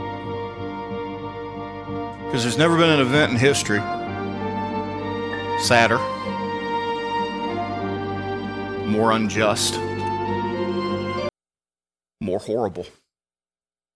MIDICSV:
0, 0, Header, 1, 14, 480
1, 0, Start_track
1, 0, Key_signature, -2, "minor"
1, 0, Tempo, 641026
1, 2356, Time_signature, 5, 2, 24, 8
1, 2826, Tempo, 624350
1, 5226, Tempo, 614754
1, 8657, End_track
2, 0, Start_track
2, 0, Title_t, "Felt piano"
2, 0, Program_c, 0, 0
2, 0, Control_c, 0, 64, 127
2, 0, Note_on_c, 0, 82, 26
2, 0, Note_on_c, 0, 94, 36
2, 1123, Note_off_c, 0, 82, 0
2, 1123, Note_off_c, 0, 94, 0
2, 2371, Control_c, 0, 64, 0
2, 2480, Control_c, 0, 64, 127
2, 2827, Note_on_c, 0, 89, 32
2, 4021, Note_on_c, 0, 93, 39
2, 4232, Note_off_c, 0, 89, 0
2, 5436, Note_off_c, 0, 93, 0
2, 5697, Note_on_c, 0, 96, 39
2, 7113, Note_off_c, 0, 96, 0
2, 7165, Control_c, 0, 64, 0
2, 7300, Control_c, 0, 64, 127
2, 8657, End_track
3, 0, Start_track
3, 0, Title_t, "Violin section"
3, 0, Program_c, 1, 48
3, 0, Note_on_c, 1, 82, 45
3, 0, Note_on_c, 1, 84, 46
3, 0, Note_on_c, 1, 85, 38
3, 1605, Note_off_c, 1, 84, 0
3, 2082, Note_off_c, 1, 82, 0
3, 2086, Note_off_c, 1, 85, 0
3, 2362, Note_on_c, 1, 79, 40
3, 2362, Note_on_c, 1, 86, 35
3, 2830, Note_on_c, 1, 84, 39
3, 5862, Note_off_c, 1, 84, 0
3, 5862, Note_on_c, 1, 83, 39
3, 5919, Note_off_c, 1, 86, 0
3, 6882, Note_off_c, 1, 83, 0
3, 6883, Note_off_c, 1, 79, 0
3, 7153, Note_on_c, 1, 89, 43
3, 7632, Note_on_c, 1, 90, 46
3, 8112, Note_on_c, 1, 96, 49
3, 8657, Note_off_c, 1, 89, 0
3, 8657, Note_off_c, 1, 90, 0
3, 8657, Note_off_c, 1, 96, 0
3, 8657, End_track
4, 0, Start_track
4, 0, Title_t, "Violin section"
4, 0, Program_c, 2, 48
4, 0, Note_on_c, 2, 77, 40
4, 180, Note_off_c, 2, 77, 0
4, 189, Note_on_c, 2, 77, 34
4, 419, Note_off_c, 2, 77, 0
4, 428, Note_on_c, 2, 77, 34
4, 663, Note_off_c, 2, 77, 0
4, 672, Note_on_c, 2, 77, 31
4, 903, Note_off_c, 2, 77, 0
4, 912, Note_on_c, 2, 77, 30
4, 1148, Note_off_c, 2, 77, 0
4, 1165, Note_on_c, 2, 77, 29
4, 1393, Note_off_c, 2, 77, 0
4, 1402, Note_on_c, 2, 77, 34
4, 1630, Note_off_c, 2, 77, 0
4, 1639, Note_on_c, 2, 77, 28
4, 1869, Note_off_c, 2, 77, 0
4, 1878, Note_on_c, 2, 77, 31
4, 2109, Note_off_c, 2, 77, 0
4, 2118, Note_on_c, 2, 77, 26
4, 2352, Note_off_c, 2, 77, 0
4, 2593, Note_on_c, 2, 77, 61
4, 3035, Note_off_c, 2, 77, 0
4, 3062, Note_on_c, 2, 79, 50
4, 3301, Note_on_c, 2, 81, 61
4, 3303, Note_off_c, 2, 79, 0
4, 3772, Note_on_c, 2, 82, 76
4, 3780, Note_off_c, 2, 81, 0
4, 4485, Note_off_c, 2, 82, 0
4, 4499, Note_on_c, 2, 84, 65
4, 4743, Note_on_c, 2, 82, 80
4, 4744, Note_off_c, 2, 84, 0
4, 5705, Note_off_c, 2, 82, 0
4, 5710, Note_on_c, 2, 77, 64
4, 5945, Note_on_c, 2, 79, 58
4, 5948, Note_off_c, 2, 77, 0
4, 7148, Note_off_c, 2, 79, 0
4, 7381, Note_on_c, 2, 81, 75
4, 7834, Note_off_c, 2, 81, 0
4, 7856, Note_on_c, 2, 82, 63
4, 8101, Note_on_c, 2, 84, 79
4, 8102, Note_off_c, 2, 82, 0
4, 8581, Note_on_c, 2, 86, 97
4, 8583, Note_off_c, 2, 84, 0
4, 8657, Note_off_c, 2, 86, 0
4, 8657, End_track
5, 0, Start_track
5, 0, Title_t, "Violin section"
5, 0, Program_c, 3, 48
5, 0, Note_on_c, 3, 70, 36
5, 181, Note_off_c, 3, 70, 0
5, 190, Note_on_c, 3, 70, 31
5, 424, Note_off_c, 3, 70, 0
5, 433, Note_on_c, 3, 70, 34
5, 657, Note_off_c, 3, 70, 0
5, 666, Note_on_c, 3, 70, 33
5, 895, Note_off_c, 3, 70, 0
5, 904, Note_on_c, 3, 70, 27
5, 1139, Note_off_c, 3, 70, 0
5, 1148, Note_on_c, 3, 70, 28
5, 1382, Note_off_c, 3, 70, 0
5, 1391, Note_on_c, 3, 70, 27
5, 1621, Note_off_c, 3, 70, 0
5, 1630, Note_on_c, 3, 70, 27
5, 1868, Note_off_c, 3, 70, 0
5, 1875, Note_on_c, 3, 70, 29
5, 2111, Note_off_c, 3, 70, 0
5, 2122, Note_on_c, 3, 70, 24
5, 2354, Note_off_c, 3, 70, 0
5, 2599, Note_on_c, 3, 65, 52
5, 3038, Note_off_c, 3, 65, 0
5, 3059, Note_on_c, 3, 67, 46
5, 3294, Note_on_c, 3, 69, 47
5, 3301, Note_off_c, 3, 67, 0
5, 3766, Note_on_c, 3, 70, 52
5, 3776, Note_off_c, 3, 69, 0
5, 4497, Note_off_c, 3, 70, 0
5, 4503, Note_on_c, 3, 72, 52
5, 4738, Note_on_c, 3, 70, 64
5, 4740, Note_off_c, 3, 72, 0
5, 5699, Note_on_c, 3, 65, 51
5, 5703, Note_off_c, 3, 70, 0
5, 5943, Note_off_c, 3, 65, 0
5, 5944, Note_on_c, 3, 67, 48
5, 7124, Note_off_c, 3, 67, 0
5, 7382, Note_on_c, 3, 69, 58
5, 7835, Note_off_c, 3, 69, 0
5, 7866, Note_on_c, 3, 70, 53
5, 8105, Note_on_c, 3, 72, 61
5, 8107, Note_off_c, 3, 70, 0
5, 8575, Note_off_c, 3, 72, 0
5, 8590, Note_on_c, 3, 74, 73
5, 8657, Note_off_c, 3, 74, 0
5, 8657, End_track
6, 0, Start_track
6, 0, Title_t, "Viola section"
6, 0, Program_c, 4, 48
6, 0, Note_on_c, 4, 62, 33
6, 184, Note_off_c, 4, 62, 0
6, 198, Note_on_c, 4, 62, 25
6, 425, Note_off_c, 4, 62, 0
6, 434, Note_on_c, 4, 62, 32
6, 666, Note_off_c, 4, 62, 0
6, 675, Note_on_c, 4, 62, 30
6, 901, Note_off_c, 4, 62, 0
6, 910, Note_on_c, 4, 62, 30
6, 1147, Note_off_c, 4, 62, 0
6, 1156, Note_on_c, 4, 62, 31
6, 1392, Note_off_c, 4, 62, 0
6, 1400, Note_on_c, 4, 62, 31
6, 1631, Note_off_c, 4, 62, 0
6, 1640, Note_on_c, 4, 62, 29
6, 1866, Note_off_c, 4, 62, 0
6, 1875, Note_on_c, 4, 62, 32
6, 2108, Note_off_c, 4, 62, 0
6, 2117, Note_on_c, 4, 62, 28
6, 2348, Note_off_c, 4, 62, 0
6, 2355, Note_on_c, 4, 58, 47
6, 2357, Note_on_c, 4, 62, 47
6, 4715, Note_off_c, 4, 58, 0
6, 4716, Note_off_c, 4, 62, 0
6, 4740, Note_on_c, 4, 58, 45
6, 4741, Note_on_c, 4, 62, 50
6, 7115, Note_off_c, 4, 58, 0
6, 7116, Note_off_c, 4, 62, 0
6, 7147, Note_on_c, 4, 65, 54
6, 7149, Note_on_c, 4, 58, 52
6, 8657, Note_off_c, 4, 58, 0
6, 8657, Note_off_c, 4, 65, 0
6, 8657, End_track
7, 0, Start_track
7, 0, Title_t, "French horn section"
7, 0, Program_c, 5, 60
7, 0, Note_on_c, 5, 58, 34
7, 0, Note_on_c, 5, 62, 31
7, 113, Note_off_c, 5, 62, 0
7, 115, Note_off_c, 5, 58, 0
7, 1395, Note_on_c, 5, 58, 31
7, 1396, Note_on_c, 5, 62, 31
7, 1563, Note_off_c, 5, 58, 0
7, 1563, Note_off_c, 5, 62, 0
7, 8657, End_track
8, 0, Start_track
8, 0, Title_t, "Cello section"
8, 0, Program_c, 6, 48
8, 0, Note_on_c, 6, 43, 43
8, 92, Note_off_c, 6, 43, 0
8, 191, Note_on_c, 6, 43, 33
8, 334, Note_off_c, 6, 43, 0
8, 431, Note_on_c, 6, 55, 30
8, 574, Note_off_c, 6, 55, 0
8, 672, Note_on_c, 6, 43, 43
8, 815, Note_off_c, 6, 43, 0
8, 915, Note_on_c, 6, 55, 27
8, 1059, Note_off_c, 6, 55, 0
8, 1155, Note_on_c, 6, 43, 36
8, 1300, Note_off_c, 6, 43, 0
8, 1395, Note_on_c, 6, 43, 32
8, 1540, Note_off_c, 6, 43, 0
8, 1635, Note_on_c, 6, 55, 27
8, 1779, Note_off_c, 6, 55, 0
8, 1873, Note_on_c, 6, 43, 38
8, 2018, Note_off_c, 6, 43, 0
8, 2116, Note_on_c, 6, 43, 25
8, 2260, Note_off_c, 6, 43, 0
8, 2351, Note_on_c, 6, 43, 52
8, 2494, Note_off_c, 6, 43, 0
8, 2589, Note_on_c, 6, 43, 41
8, 2730, Note_off_c, 6, 43, 0
8, 2821, Note_on_c, 6, 43, 36
8, 2966, Note_off_c, 6, 43, 0
8, 3056, Note_on_c, 6, 43, 57
8, 3202, Note_off_c, 6, 43, 0
8, 3298, Note_on_c, 6, 43, 42
8, 3443, Note_off_c, 6, 43, 0
8, 3538, Note_on_c, 6, 43, 52
8, 3682, Note_off_c, 6, 43, 0
8, 3777, Note_on_c, 6, 43, 47
8, 3922, Note_off_c, 6, 43, 0
8, 4019, Note_on_c, 6, 55, 39
8, 4164, Note_off_c, 6, 55, 0
8, 4257, Note_on_c, 6, 43, 57
8, 4404, Note_off_c, 6, 43, 0
8, 4497, Note_on_c, 6, 43, 40
8, 4645, Note_off_c, 6, 43, 0
8, 4739, Note_on_c, 6, 43, 56
8, 4886, Note_off_c, 6, 43, 0
8, 4978, Note_on_c, 6, 43, 44
8, 5124, Note_off_c, 6, 43, 0
8, 5217, Note_on_c, 6, 43, 39
8, 5365, Note_off_c, 6, 43, 0
8, 5460, Note_on_c, 6, 43, 59
8, 5606, Note_off_c, 6, 43, 0
8, 5700, Note_on_c, 6, 43, 43
8, 5846, Note_off_c, 6, 43, 0
8, 5941, Note_on_c, 6, 43, 58
8, 6088, Note_off_c, 6, 43, 0
8, 6185, Note_on_c, 6, 43, 48
8, 6331, Note_off_c, 6, 43, 0
8, 6425, Note_on_c, 6, 55, 46
8, 6571, Note_off_c, 6, 55, 0
8, 6668, Note_on_c, 6, 43, 61
8, 6812, Note_off_c, 6, 43, 0
8, 6908, Note_on_c, 6, 43, 44
8, 7052, Note_off_c, 6, 43, 0
8, 7149, Note_on_c, 6, 43, 69
8, 7292, Note_off_c, 6, 43, 0
8, 7389, Note_on_c, 6, 43, 49
8, 7533, Note_off_c, 6, 43, 0
8, 7626, Note_on_c, 6, 43, 51
8, 7771, Note_off_c, 6, 43, 0
8, 7866, Note_on_c, 6, 43, 67
8, 8011, Note_off_c, 6, 43, 0
8, 8105, Note_on_c, 6, 43, 50
8, 8249, Note_off_c, 6, 43, 0
8, 8343, Note_on_c, 6, 43, 72
8, 8488, Note_off_c, 6, 43, 0
8, 8584, Note_on_c, 6, 43, 58
8, 8657, Note_off_c, 6, 43, 0
8, 8657, End_track
9, 0, Start_track
9, 0, Title_t, "Cello section"
9, 0, Program_c, 7, 48
9, 187, Note_on_c, 7, 43, 32
9, 247, Note_off_c, 7, 43, 0
9, 430, Note_on_c, 7, 43, 37
9, 490, Note_off_c, 7, 43, 0
9, 667, Note_on_c, 7, 43, 29
9, 727, Note_off_c, 7, 43, 0
9, 908, Note_on_c, 7, 43, 35
9, 968, Note_off_c, 7, 43, 0
9, 1152, Note_on_c, 7, 43, 30
9, 1212, Note_off_c, 7, 43, 0
9, 1395, Note_on_c, 7, 43, 34
9, 1455, Note_off_c, 7, 43, 0
9, 1636, Note_on_c, 7, 43, 32
9, 1696, Note_off_c, 7, 43, 0
9, 1877, Note_on_c, 7, 43, 32
9, 1937, Note_off_c, 7, 43, 0
9, 2119, Note_on_c, 7, 43, 31
9, 2178, Note_off_c, 7, 43, 0
9, 2355, Note_on_c, 7, 43, 48
9, 4715, Note_off_c, 7, 43, 0
9, 4739, Note_on_c, 7, 43, 48
9, 7115, Note_off_c, 7, 43, 0
9, 7145, Note_on_c, 7, 43, 54
9, 8657, Note_off_c, 7, 43, 0
9, 8657, End_track
10, 0, Start_track
10, 0, Title_t, "Timpani"
10, 0, Program_c, 8, 47
10, 7149, Note_on_c, 8, 43, 69
10, 7837, Note_off_c, 8, 43, 0
10, 8657, End_track
11, 0, Start_track
11, 0, Title_t, "Double bass section"
11, 0, Program_c, 10, 48
11, 186, Note_on_c, 10, 31, 36
11, 246, Note_off_c, 10, 31, 0
11, 432, Note_on_c, 10, 31, 31
11, 491, Note_off_c, 10, 31, 0
11, 672, Note_on_c, 10, 31, 34
11, 732, Note_off_c, 10, 31, 0
11, 909, Note_on_c, 10, 31, 32
11, 968, Note_off_c, 10, 31, 0
11, 1150, Note_on_c, 10, 31, 32
11, 1210, Note_off_c, 10, 31, 0
11, 1398, Note_on_c, 10, 31, 30
11, 1458, Note_off_c, 10, 31, 0
11, 1636, Note_on_c, 10, 31, 34
11, 1696, Note_off_c, 10, 31, 0
11, 1877, Note_on_c, 10, 31, 32
11, 1937, Note_off_c, 10, 31, 0
11, 2119, Note_on_c, 10, 31, 29
11, 2179, Note_off_c, 10, 31, 0
11, 2358, Note_on_c, 10, 31, 46
11, 4717, Note_off_c, 10, 31, 0
11, 4742, Note_on_c, 10, 31, 54
11, 7116, Note_off_c, 10, 31, 0
11, 7145, Note_on_c, 10, 31, 59
11, 8657, Note_off_c, 10, 31, 0
11, 8657, End_track
12, 0, Start_track
12, 0, Title_t, "Sub bass"
12, 0, Program_c, 11, 38
12, 0, Note_on_c, 11, 31, 58
12, 2328, Note_off_c, 11, 31, 0
12, 2352, Note_on_c, 11, 31, 65
12, 4714, Note_off_c, 11, 31, 0
12, 4737, Note_on_c, 11, 31, 67
12, 7114, Note_off_c, 11, 31, 0
12, 7145, Note_on_c, 11, 31, 68
12, 8657, Note_off_c, 11, 31, 0
12, 8657, End_track
13, 0, Start_track
13, 0, Title_t, "Impact"
13, 0, Program_c, 12, 103
13, 2353, Note_on_c, 12, 60, 57
13, 4745, Note_off_c, 12, 60, 0
13, 8657, End_track
14, 0, Start_track
14, 0, Title_t, "Reverse cymbal"
14, 0, Program_c, 13, 119
14, 0, Note_on_c, 13, 60, 41
14, 2356, Note_off_c, 13, 60, 0
14, 8657, End_track
0, 0, End_of_file